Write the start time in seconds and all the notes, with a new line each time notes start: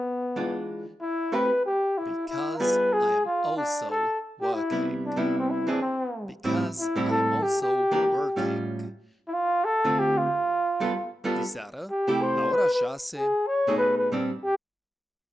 Already playing: B3
0.36 E3 G#3 D4 F4
1.00 E4
1.32 A3 C4 G4 B4
1.66 G4
1.98 E4
2.28 E4
2.56 G3 B3 A#4
2.60 F4 G#4 B4
2.93 G#4
3.26 F4
3.56 D4
3.90 A4
4.41 G4
4.53 E4
4.71 C3 G3 B3 E4
5.06 D4
5.16 C3 G3 B3 E4
5.38 C4
5.50 E4
5.67 E3 C4 D4 G#4
5.82 C4
6.44 A2 G3 C4 E4
6.79 E4
6.96 A2 G3 C4 E4
7.10 A4
7.43 G4
7.62 G4
7.91 E3 A#3 D4 G4
8.36 A2 G3 C#4 F4
9.28 E4
9.33 F4
9.65 A4
9.84 D3 A3 C4 F4
9.99 G4
10.18 F4
10.80 G3 B3 F4 A4
11.24 G3 B3 F4 A4
11.90 G4
12.07 C3 A3 E4 G4
12.22 C5
12.54 B4
12.73 B4
13.17 G#4
13.47 C#5
13.67 B2 A3 D#4 G#4
13.78 B4
13.98 B4
14.12 A#2 G3 C4 D4
14.44 G4